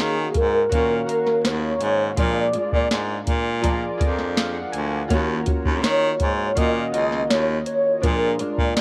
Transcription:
0.00 0.28 D#3 medium
0.00 0.72 A#3 soft
0.00 0.72 C#4 soft
0.00 0.13 F#4 medium
0.00 0.71 F#4 medium
0.00 0.37 G#4 medium
0.00 0.13 A#4 medium
0.00 0.14 C#5 medium
0.00 0.14 F5 medium
0.34 0.64 G#2 medium
0.34 0.71 A#4 medium
0.34 kick medium
0.34 closed hi-hat medium
0.69 1.01 A#2 medium
0.69 2.17 D#3 medium
0.69 2.18 A#3 medium
0.69 0.93 F#4 medium
0.69 0.93 A#4 medium
0.69 1.47 A#4 loud
0.69 0.93 C#5 medium
0.69 0.94 F5 medium
0.69 kick medium
0.69 closed hi-hat medium
0.74 2.18 C#4 medium
0.74 2.18 F#4 medium
1.06 1.73 F#4 medium
1.06 1.74 A#4 medium
1.06 1.74 C#5 medium
1.06 1.75 F5 medium
1.06 closed hi-hat medium
1.27 snare soft
1.44 1.74 D#2 medium
1.44 2.20 C#5 loud
1.44 snare loud
1.44 closed hi-hat medium
1.81 2.10 G#2 medium
1.81 closed hi-hat medium
2.16 2.54 A#2 medium
2.16 2.47 A#2 medium
2.16 2.55 F3 medium
2.16 2.54 G#3 medium
2.16 2.53 D4 medium
2.16 3.05 F4 medium
2.16 2.52 F4 medium
2.16 3.06 G#4 medium
2.16 3.06 A#4 medium
2.16 3.06 D5 medium
2.16 3.65 D5 loud
2.16 kick medium
2.16 closed hi-hat medium
2.53 3.63 G#3 soft
2.53 3.64 D4 soft
2.53 3.64 F4 medium
2.53 closed hi-hat medium
2.73 2.87 A#2 medium
2.73 kick medium
2.91 3.20 G#2 medium
2.91 snare loud
2.91 closed hi-hat medium
3.27 3.86 A#2 medium
3.27 kick medium
3.27 closed hi-hat medium
3.62 5.09 F3 medium
3.62 5.10 G#3 medium
3.62 5.10 D4 medium
3.62 3.85 F4 medium
3.62 3.85 G#4 medium
3.62 3.86 A#4 medium
3.62 3.86 D5 medium
3.62 kick medium
3.62 closed hi-hat medium
3.67 5.11 F4 medium
3.98 4.59 F2 medium
3.98 4.65 F4 medium
3.98 4.66 G#4 medium
3.98 4.66 A#4 medium
3.98 4.67 D5 medium
3.98 kick loud
3.98 closed hi-hat medium
4.19 snare soft
4.37 4.54 F5 medium
4.37 snare loud
4.37 closed hi-hat medium
4.54 4.72 F#5 medium
4.72 5.03 D2 medium
4.72 5.07 G#5 medium
4.72 closed hi-hat medium
5.08 5.40 D#2 loud
5.08 5.47 D#3 medium
5.08 5.46 A#3 medium
5.08 5.45 C#4 medium
5.08 5.97 F4 medium
5.08 5.98 F#4 medium
5.08 5.45 F#4 loud
5.08 5.98 A#4 medium
5.08 5.99 C#5 medium
5.08 kick medium
5.08 closed hi-hat medium
5.46 6.56 A#3 soft
5.46 6.57 C#4 soft
5.46 6.56 F#4 medium
5.46 kick medium
5.46 closed hi-hat medium
5.65 5.84 D#2 medium
5.65 kick medium
5.83 6.12 D#3 loud
5.83 6.18 C#5 loud
5.83 snare loud
5.83 closed hi-hat medium
6.20 6.50 G#2 medium
6.20 6.58 C#5 loud
6.20 kick medium
6.20 closed hi-hat medium
6.55 6.86 A#2 medium
6.55 8.02 D#3 medium
6.55 8.04 A#3 medium
6.55 8.04 C#4 medium
6.55 6.78 F4 medium
6.55 6.79 F#4 medium
6.55 6.79 A#4 medium
6.55 7.31 D#5 loud
6.55 6.79 D#5 medium
6.55 kick medium
6.55 closed hi-hat medium
6.59 8.04 F#4 medium
6.92 7.22 C#2 medium
6.92 7.59 F4 medium
6.92 7.59 F#4 medium
6.92 7.60 A#4 medium
6.92 7.60 D#5 medium
6.92 closed hi-hat medium
7.12 snare soft
7.29 7.59 D#2 medium
7.29 7.66 C#5 loud
7.29 snare loud
7.29 closed hi-hat medium
7.66 8.04 C#5 loud
7.66 closed hi-hat medium
8.02 8.40 A#2 medium
8.02 8.33 A#2 medium
8.02 8.40 F3 medium
8.02 8.40 G#3 medium
8.02 8.80 D4 medium
8.02 8.39 D4 medium
8.02 8.80 F4 medium
8.02 8.38 F4 medium
8.02 8.80 G#4 medium
8.02 8.40 A#4 loud
8.02 8.80 A#4 medium
8.02 kick medium
8.02 closed hi-hat medium
8.39 8.80 G#3 soft
8.39 8.80 D4 medium
8.39 8.80 F4 soft
8.39 8.80 D5 loud
8.39 closed hi-hat medium
8.58 8.73 A#2 medium
8.58 kick medium
8.76 8.80 G#2 medium
8.76 snare loud
8.76 closed hi-hat medium

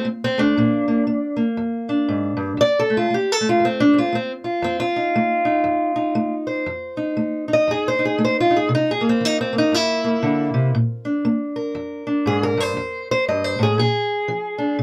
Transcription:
0.05 0.36 A3 medium
0.24 0.40 C4 medium
0.38 0.55 A3 soft
0.38 1.41 D4 medium
0.57 1.04 A#2 medium
0.57 0.87 A#3 soft
0.88 1.06 A#3 soft
1.07 1.35 A#3 medium
1.37 2.57 A#3 soft
1.57 2.05 F2 medium
1.89 2.58 D4 soft
2.08 2.36 G#2 medium
2.37 2.57 G2 medium
2.57 3.06 F2 medium
2.57 2.78 D5 loud
2.79 2.96 A4 loud
2.90 3.10 A3 soft
2.97 3.13 F4 medium
3.10 3.40 A3 medium
3.10 3.32 G4 medium
3.32 3.47 A4 medium
3.41 4.12 A3 soft
3.49 3.64 F4 medium
3.59 4.08 F2 medium
3.65 3.81 C4 medium
3.80 3.97 D4 medium
3.93 4.15 C4 soft
3.98 4.15 F4 medium
4.13 4.60 A3 medium
4.13 4.31 C4 medium
4.44 4.79 F4 soft
4.62 5.10 F2 medium
4.62 4.81 C4 medium
4.80 6.33 F4 loud
4.96 5.45 D#4 soft
5.16 5.62 A3 medium
5.45 5.95 D#4 soft
5.64 6.12 F2 medium
5.96 6.65 D#4 soft
6.15 6.63 A3 medium
6.47 7.53 C5 soft
6.66 7.14 F2 medium
6.97 7.47 D#4 soft
7.17 7.64 A3 medium
7.48 7.98 D#4 soft
7.53 7.70 D#5 medium
7.67 8.15 F2 medium
7.67 7.87 G#4 medium
7.88 8.04 C5 medium
7.99 8.49 D#4 soft
8.05 8.21 G#4 medium
8.18 8.66 A3 medium
8.24 8.39 C5 medium
8.40 8.56 F4 medium
8.50 8.68 D#4 soft
8.56 8.72 G#4 medium
8.69 9.17 C3 medium
8.75 8.90 D#4 loud
8.91 9.06 G#4 medium
9.01 9.52 A#3 soft
9.09 9.25 C4 medium
9.21 9.68 E3 medium
9.25 9.40 D#4 medium
9.41 9.57 C4 medium
9.53 10.03 A#3 soft
9.58 9.74 D#4 medium
9.72 10.19 G2 medium
9.72 10.75 E4 loud
10.04 10.72 A#3 soft
10.23 10.53 D3 medium
10.54 10.74 C3 medium
10.75 11.21 A#2 medium
11.05 12.06 D4 soft
11.25 11.71 A#3 medium
11.56 12.42 A#4 soft
11.75 12.21 F2 medium
12.07 12.74 D4 soft
12.26 12.56 G#2 medium
12.26 12.43 G#4 loud
12.43 12.60 A#4 medium
12.57 12.76 G2 medium
12.57 13.10 C5 loud
12.77 13.23 F2 medium
13.11 13.27 C5 medium
13.28 13.58 G2 medium
13.28 13.44 D#5 medium
13.44 13.61 C5 medium
13.59 13.78 A2 medium
13.59 13.78 G#4 medium
13.78 14.24 A#2 medium
13.78 14.80 G#4 loud
14.28 14.75 F3 medium
14.58 14.76 D4 soft
14.79 14.82 C3 medium

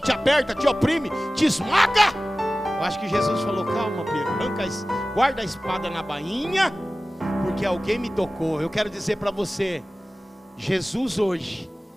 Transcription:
0.03 0.56 C2 soft
0.03 0.54 E5 medium
0.03 0.58 E6 medium
0.57 1.08 G3 soft
0.57 1.08 C4 soft
0.57 1.08 G4 soft
0.57 1.08 D5 medium
0.57 1.11 D6 medium
1.10 1.59 G3 soft
1.10 1.59 C4 soft
1.10 1.59 G4 soft
1.10 1.59 C5 medium
1.10 1.62 C6 medium
1.61 2.13 C2 medium
1.61 1.86 G4 medium
1.61 1.87 G5 medium
1.86 2.37 B4 medium
1.86 2.40 B5 medium
2.14 2.62 G3 soft
2.14 2.62 D4 soft
2.14 2.63 G4 soft
2.39 2.64 A4 medium
2.39 2.65 A5 medium
2.65 3.10 G3 soft
2.65 3.11 D4 soft
2.65 3.11 G4 medium
2.65 3.14 G5 medium
3.13 3.66 A2 medium
3.13 3.64 A3 soft
3.13 3.64 C4 soft
3.13 3.65 F4 soft
3.13 3.64 D5 medium
3.13 3.67 D6 loud
3.67 4.25 G#2 medium
3.67 4.23 F#3 soft
3.67 4.24 G#3 soft
3.67 4.24 F#4 soft
3.67 4.04 C5 medium
3.67 4.06 C6 medium
4.07 4.26 A#4 medium
4.07 4.27 A#5 medium
4.26 4.89 G2 medium
4.26 4.86 F3 soft
4.26 4.87 A3 soft
4.26 4.87 G4 soft
4.26 4.86 B4 medium
4.26 4.88 B5 medium
4.89 5.63 C2 medium
4.89 5.61 B4 medium
4.89 5.64 B5 medium
5.63 6.39 E3 soft
5.63 6.39 G3 soft
5.63 6.40 G4 soft
5.63 6.39 C5 soft
5.63 6.42 C6 medium
6.44 7.17 E3 soft
6.44 7.17 G3 soft
6.44 7.17 G4 soft
7.21 11.62 C2 medium
7.21 11.62 G2 soft
7.21 11.62 E3 medium
7.21 11.62 G3 soft
7.21 11.62 C4 soft
7.21 11.62 E4 soft

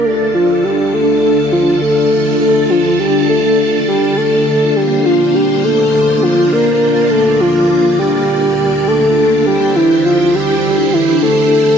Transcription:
0.05 4.72 D3 medium
0.05 11.77 D4 medium
0.05 4.72 F4 medium
0.05 0.34 A4 loud
0.05 4.72 A4 medium
0.05 4.72 A5 medium
0.35 0.66 F4 medium
0.64 0.95 G4 medium
0.94 1.52 A4 loud
1.52 1.80 F4 medium
1.82 2.36 A4 loud
2.41 2.72 A4 loud
2.70 2.99 F4 medium
3.00 3.27 G4 medium
3.29 3.84 A4 loud
3.88 4.19 G4 medium
4.17 4.78 A4 loud
4.76 11.77 D3 medium
4.76 9.42 A#3 medium
4.76 9.42 F4 medium
4.76 5.07 G4 loud
4.76 7.09 C5 medium
5.06 5.36 F4 medium
5.35 5.66 G4 loud
5.64 6.24 A4 loud
6.23 6.54 F4 loud
6.52 7.10 A#4 loud
7.11 7.42 A4 loud
7.11 9.44 D5 medium
7.41 7.99 F4 loud
7.99 8.89 G4 loud
8.88 9.46 A4 loud
9.46 11.77 E4 medium
9.46 9.77 G4 loud
9.46 11.77 G4 medium
9.46 11.77 C5 medium
9.76 10.05 E4 medium
10.05 10.36 F4 loud
10.35 10.95 G4 loud
10.93 11.22 E4 loud
11.23 11.77 A4 loud

